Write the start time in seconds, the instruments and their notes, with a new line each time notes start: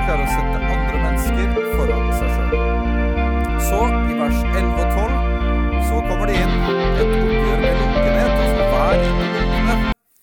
Already playing: sub bass F1, clean electric guitar F3 A3 C4, analog synth pad A4 F5 G5 C6, felt piano G5
0.00 clean electric guitar G4
0.27 sub bass F1, clean electric guitar C4, felt piano A5
0.61 sub bass G1, clean electric guitar G4
0.94 sub bass A1, clean electric guitar C4
1.25 sub bass A#1, clean electric guitar A#3, analog synth pad A#3 D5 D6
1.56 clean electric guitar A#3, felt piano A4
1.73 sub bass A#1
1.88 sub bass A#1, clean electric guitar F4, felt piano A#4
2.21 sub bass A#1, clean electric guitar D4
2.52 sub bass A#1, clean electric guitar F4, felt piano A#4
2.84 sub bass A#1, clean electric guitar D4
3.16 sub bass C2, clean electric guitar F4
3.48 sub bass A1, clean electric guitar D4
3.80 sub bass A#1, clean electric guitar A#3
4.13 clean electric guitar A#3
4.28 sub bass A#1
4.44 sub bass A#1, clean electric guitar F4
4.76 sub bass A#1, clean electric guitar D4
5.08 sub bass A#1, clean electric guitar F4
5.40 sub bass A#1, clean electric guitar D4
5.72 sub bass C2, clean electric guitar F4
6.04 sub bass D#1, clean electric guitar D4
6.35 sub bass F1, overdriven electric guitar F3 A3 C4 G4, clean electric guitar F3, analog synth pad A4 F5 G5 C6
6.66 clean electric guitar C4, overdriven electric guitar C4 G4, felt piano G4
6.72 overdriven electric guitar A3
6.83 sub bass F1
6.99 sub bass F1, clean electric guitar A3, felt piano A4
7.31 sub bass F1, clean electric guitar G4
7.62 sub bass F1, overdriven electric guitar F3 A3 C4, clean electric guitar C4, felt piano C5
7.68 overdriven electric guitar G4
7.95 sub bass F1, clean electric guitar A3, felt piano D5
8.26 sub bass G1, overdriven electric guitar F3 A3 C4, clean electric guitar C4
8.32 overdriven electric guitar G4
8.59 sub bass D#1, clean electric guitar G4, felt piano D5
8.91 sub bass F1, overdriven electric guitar F3 A3 C4 G4, clean electric guitar F3, felt piano C5, analog synth pad A5
9.22 clean electric guitar C4, overdriven electric guitar C4 G4
9.27 overdriven electric guitar A3
9.39 sub bass F1
9.55 sub bass F1, clean electric guitar A3
9.87 sub bass F1, clean electric guitar G4